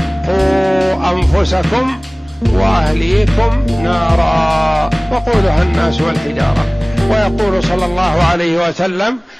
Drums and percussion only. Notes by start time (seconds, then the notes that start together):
0.24 snare
0.39 open hi-hat, tambourine
0.64 closed hi-hat, tambourine
0.81 open hi-hat, tambourine
1.22 kick, open hi-hat, tambourine
1.47 closed hi-hat, tambourine
1.63 snare, open hi-hat, tambourine
1.88 tambourine
2.03 open hi-hat, tambourine
2.28 tambourine
2.45 kick, open hi-hat, tambourine
2.70 tambourine
2.86 snare, open hi-hat, tambourine
3.11 closed hi-hat, tambourine
3.27 snare, open hi-hat, tambourine
3.52 closed hi-hat
3.68 open hi-hat, tambourine
3.93 closed hi-hat, tambourine
4.09 kick, open hi-hat, tambourine
4.35 snare
4.50 open hi-hat, tambourine
4.75 closed hi-hat, tambourine
4.92 snare, open hi-hat, tambourine
5.16 tambourine
5.33 snare, open hi-hat, tambourine
5.57 snare, open hi-hat, tambourine
5.74 snare, open hi-hat, tambourine
5.98 snare, open hi-hat, tambourine
6.15 snare, open hi-hat, tambourine
6.39 snare, open hi-hat, tambourine
6.56 snare, open hi-hat, tambourine
6.81 snare, tambourine
6.97 snare, open hi-hat, tambourine
7.22 tambourine
7.38 open hi-hat, tambourine
7.63 snare, open hi-hat, tambourine
7.79 tambourine
8.04 open hi-hat, tambourine
8.20 snare, open hi-hat, tambourine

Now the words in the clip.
قوا أنفسكم وأهليكم نارا. وقودها الناس والحجارة. ويقول صلى الله عليه وسلم